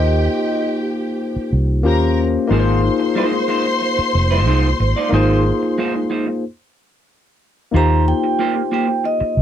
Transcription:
0.00 0.27 D#2 medium
0.00 1.80 A#3 medium
0.00 1.80 D#4 medium
0.00 1.81 F4 medium
0.00 1.49 G4 loud
0.00 1.82 G4 medium
0.00 1.83 C5 medium
0.00 0.67 D#5 medium
0.00 1.49 G5 loud
1.36 muted fingered electric bass stroke soft
1.53 1.86 C2 medium
1.83 2.36 D#2 loud
1.83 2.46 A#3 medium
1.83 2.50 C#4 medium
1.83 2.49 F4 medium
1.83 2.51 G4 medium
1.83 2.17 A#4 medium
1.83 2.51 C5 medium
1.83 2.17 A#5 loud
2.47 2.89 G#1 loud
2.47 2.81 G#3 medium
2.47 5.07 A#3 medium
2.47 5.07 D#4 medium
2.47 5.08 F4 medium
2.47 6.06 C5 loud
2.47 6.06 C6 loud
2.51 2.81 D#4 medium
2.51 2.81 F4 medium
2.51 5.09 G#4 medium
2.51 2.58 A#4 medium
2.51 2.81 C5 medium
2.60 5.13 C5 medium
3.00 muted clean electric guitar stroke soft
3.15 3.37 G#3 medium
3.15 3.32 D#4 medium
3.15 3.32 F4 medium
3.15 3.31 C5 medium
3.32 muted clean electric guitar stroke soft
3.48 3.65 G#3 medium
3.48 3.65 D#4 medium
3.48 3.65 F4 soft
3.48 3.64 C5 medium
3.65 muted clean electric guitar stroke soft
3.81 muted clean electric guitar stroke soft
3.98 muted clean electric guitar stroke soft
3.98 muted fingered electric bass stroke soft
4.15 4.47 F1 medium
4.31 4.45 G#3 medium
4.31 4.46 D#4 medium
4.31 4.46 F4 medium
4.31 4.47 C5 medium
4.46 4.72 C2 medium
4.46 4.68 G#3 medium
4.46 4.68 D#4 medium
4.46 4.68 F4 medium
4.46 4.69 C5 medium
4.79 4.92 G#1 medium
4.79 muted clean electric guitar stroke soft
4.96 5.11 G#3 soft
4.96 5.12 D#4 soft
4.96 5.12 F4 medium
4.96 5.13 D5 medium
5.09 5.50 G#1 medium
5.09 5.42 G#3 medium
5.09 6.39 A#3 medium
5.09 6.39 D#4 medium
5.09 6.40 F4 medium
5.13 5.43 D#4 medium
5.13 5.43 F4 medium
5.13 6.41 G#4 medium
5.13 5.43 C5 medium
5.13 6.42 C5 medium
5.62 muted clean electric guitar stroke soft
5.78 5.99 G#3 medium
5.78 5.94 D#4 medium
5.78 5.94 F4 medium
5.78 5.93 C5 medium
5.94 muted clean electric guitar stroke soft
6.10 6.27 G#3 medium
6.10 6.27 D#4 soft
6.10 6.26 F4 medium
6.10 6.25 C5 medium
6.27 muted clean electric guitar stroke soft
7.71 8.12 D#2 medium
7.71 9.41 A#3 medium
7.71 8.04 A#3 medium
7.71 9.41 D#4 medium
7.71 9.41 F4 medium
7.71 8.04 F4 medium
7.76 8.05 G4 medium
7.76 9.41 G4 medium
7.76 8.05 C5 medium
7.76 9.41 C5 medium
7.76 8.06 A#5 loud
8.08 8.73 G5 loud
8.24 muted clean electric guitar stroke soft
8.39 8.60 A#3 medium
8.39 8.55 F4 medium
8.39 8.55 G4 medium
8.39 8.54 C5 medium
8.55 muted clean electric guitar stroke soft
8.71 8.88 A#3 medium
8.71 8.87 F4 medium
8.71 8.87 G4 medium
8.71 8.86 C5 medium
8.71 9.03 G5 medium
8.87 muted clean electric guitar stroke soft
9.04 9.41 D#5 loud
9.04 muted clean electric guitar stroke soft
9.20 muted clean electric guitar stroke soft
9.20 muted fingered electric bass stroke soft
9.37 9.41 C2 medium

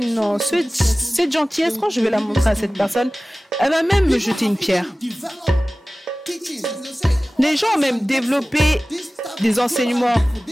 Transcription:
0.02 closed hi-hat medium
0.22 closed hi-hat medium
0.40 closed hi-hat medium
0.40 cowbell medium
0.61 closed hi-hat medium
0.79 kick loud
0.79 cross-stick loud
0.79 closed hi-hat loud
0.99 closed hi-hat soft
1.18 closed hi-hat medium
1.57 closed hi-hat medium
1.98 closed hi-hat medium
2.18 closed hi-hat medium
2.35 kick loud
2.35 cross-stick loud
2.35 closed hi-hat loud
2.35 cowbell medium
2.56 closed hi-hat medium
2.75 open hi-hat medium
2.95 cowbell medium
3.14 closed hi-hat loud
3.34 closed hi-hat medium
3.52 closed hi-hat medium
3.52 cowbell medium
3.73 closed hi-hat medium
3.91 kick loud
3.91 cross-stick loud
3.91 closed hi-hat loud
4.11 closed hi-hat medium
4.30 cross-stick medium
4.30 closed hi-hat medium
4.69 closed hi-hat medium
5.11 closed hi-hat medium
5.30 closed hi-hat medium
5.47 kick loud
5.47 cross-stick loud
5.47 closed hi-hat loud
5.47 cowbell medium
5.68 closed hi-hat medium
5.87 open hi-hat medium
6.07 cowbell medium
6.26 closed hi-hat medium
6.46 closed hi-hat medium
6.64 closed hi-hat medium
6.64 cowbell medium
6.85 closed hi-hat medium
7.03 kick loud
7.03 cross-stick loud
7.03 closed hi-hat loud
7.23 closed hi-hat medium
7.42 closed hi-hat medium
7.82 closed hi-hat loud
8.22 closed hi-hat medium
8.41 closed hi-hat medium
8.59 kick loud
8.59 cross-stick loud
8.59 closed hi-hat loud
8.59 cowbell medium
8.79 closed hi-hat medium
8.98 closed hi-hat medium
9.19 cowbell medium
9.37 closed hi-hat loud
9.37 vibraslap medium
9.58 closed hi-hat medium
9.76 closed hi-hat medium
9.76 cowbell medium
9.96 closed hi-hat medium
10.14 kick loud
10.14 cross-stick loud
10.14 closed hi-hat loud
10.35 closed hi-hat soft

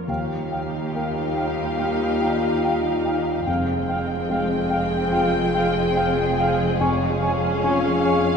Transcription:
0.00 0.11 F2 soft
0.00 0.11 F4 soft
0.00 0.11 A#4 soft
0.08 3.43 D#2 soft
0.08 3.44 D#2 soft
0.08 3.44 G3 medium
0.08 3.44 D#4 soft
0.08 3.44 F4 medium
0.08 3.43 G4 medium
0.08 0.25 F5 soft
0.08 3.44 F5 medium
0.08 0.19 G5 soft
0.52 0.68 F5 soft
0.52 0.61 G5 soft
0.95 2.29 A#3 soft
0.95 1.11 F5 soft
0.95 1.05 G5 soft
1.37 1.54 F5 soft
1.37 1.46 G5 soft
1.79 3.44 F4 soft
1.79 3.44 G4 soft
1.79 1.96 F5 soft
1.79 1.88 G5 soft
2.22 2.38 F5 soft
2.22 2.31 G5 soft
2.64 2.80 F5 soft
2.64 2.74 G5 soft
3.05 3.23 F5 soft
3.05 3.15 G5 soft
3.46 8.36 F1 medium
3.46 6.77 F2 medium
3.46 8.36 F2 medium
3.46 8.36 G#3 medium
3.46 6.77 C4 medium
3.46 6.63 G#4 medium
3.46 8.36 G#4 medium
3.46 3.65 F5 medium
3.46 3.56 G5 soft
3.46 6.77 G5 medium
3.89 4.06 F5 soft
3.89 3.98 G5 soft
4.29 5.62 G#3 soft
4.29 4.48 F5 soft
4.29 4.39 G5 soft
4.70 4.88 F5 soft
4.70 4.80 G5 soft
5.12 6.76 F4 soft
5.12 5.29 F5 medium
5.12 5.22 G5 soft
5.12 6.77 G5 soft
5.54 5.71 F5 medium
5.54 5.64 G5 medium
5.96 6.13 F5 medium
5.96 6.05 G5 medium
6.38 6.55 F5 medium
6.38 6.48 G5 medium
6.80 8.36 F2 medium
6.80 8.36 C#4 medium
6.80 8.36 G#4 medium
6.80 6.97 C#5 medium
6.80 8.36 F5 medium
6.80 6.90 G#5 medium
7.22 7.38 C#5 medium
7.22 7.31 G#5 medium
7.63 8.36 C#4 soft
7.63 8.36 F4 medium
7.63 7.79 C#5 medium
7.63 7.72 G#5 medium
8.04 8.20 C#5 medium
8.04 8.14 G#5 medium

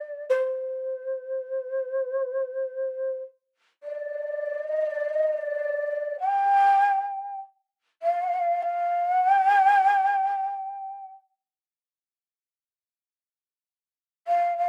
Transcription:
0.00 0.25 D5 medium
0.29 3.19 C5 medium
3.83 4.66 D5 medium
4.66 4.89 D#5 medium
4.89 5.13 D5 medium
5.13 5.36 D#5 medium
5.36 6.18 D5 medium
6.19 7.38 G5 loud
8.02 8.62 F5 medium
8.62 9.06 F5 loud
9.06 9.35 F#5 loud
9.35 11.09 G5 loud
14.27 14.56 F5 medium
14.58 14.69 F5 medium

